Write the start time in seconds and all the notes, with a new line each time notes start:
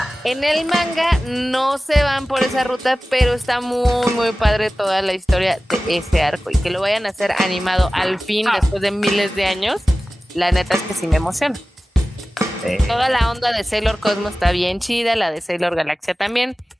0.10 maracas
0.27 closed hi-hat, maracas
0.50 closed hi-hat, maracas
0.55 cross-stick
0.69 finger snap, closed hi-hat, maracas
0.74 cross-stick
0.92 maracas
1.12 kick, closed hi-hat
1.35 closed hi-hat, maracas
1.53 closed hi-hat, maracas
1.76 maracas
1.96 kick, closed hi-hat, maracas
2.18 closed hi-hat, maracas
2.37 finger snap, closed hi-hat, maracas
2.41 cross-stick
2.59 maracas
2.79 closed hi-hat, maracas
3.01 closed hi-hat, maracas
3.19 kick, closed hi-hat, maracas
3.43 closed hi-hat, maracas
3.61 closed hi-hat, maracas
3.85 kick, cross-stick, closed hi-hat, maracas
4.03 finger snap, closed hi-hat, maracas
4.07 cross-stick
4.26 closed hi-hat, maracas
4.45 kick, closed hi-hat
4.67 closed hi-hat, maracas
4.86 closed hi-hat, maracas
5.10 maracas
5.29 kick, closed hi-hat, maracas
5.50 closed hi-hat, maracas
5.70 finger snap, cross-stick, closed hi-hat, maracas
5.93 closed hi-hat, maracas
6.12 kick, cross-stick, closed hi-hat, maracas
6.35 closed hi-hat, maracas
6.53 kick, closed hi-hat, maracas
6.76 closed hi-hat, maracas
6.95 closed hi-hat, maracas
7.18 cross-stick, closed hi-hat, maracas
7.37 finger snap, cross-stick, closed hi-hat, maracas
7.60 closed hi-hat, maracas
7.79 kick, closed hi-hat
8.01 closed hi-hat, maracas
8.20 closed hi-hat, maracas
8.43 maracas
8.63 kick, closed hi-hat, maracas
8.84 closed hi-hat, maracas
9.03 finger snap, cross-stick, closed hi-hat, maracas
9.27 maracas
9.45 cross-stick, closed hi-hat, maracas
9.69 closed hi-hat, maracas
9.87 kick, closed hi-hat, maracas
10.10 closed hi-hat, maracas
10.29 closed hi-hat, maracas
10.52 kick, cross-stick, closed hi-hat, maracas
10.71 finger snap, cross-stick, closed hi-hat, maracas
10.94 closed hi-hat, maracas
11.12 kick, closed hi-hat
11.34 closed hi-hat, maracas
11.54 closed hi-hat, maracas
11.77 maracas
11.96 kick, closed hi-hat, maracas
12.18 closed hi-hat, maracas
12.37 finger snap, cross-stick, closed hi-hat, maracas
12.60 maracas
12.79 kick, cross-stick, closed hi-hat, maracas
13.02 closed hi-hat, maracas
13.21 kick, closed hi-hat
13.43 closed hi-hat
13.62 closed hi-hat
13.84 kick, cross-stick, closed hi-hat
14.04 cross-stick, closed hi-hat
14.26 closed hi-hat
14.45 kick, closed hi-hat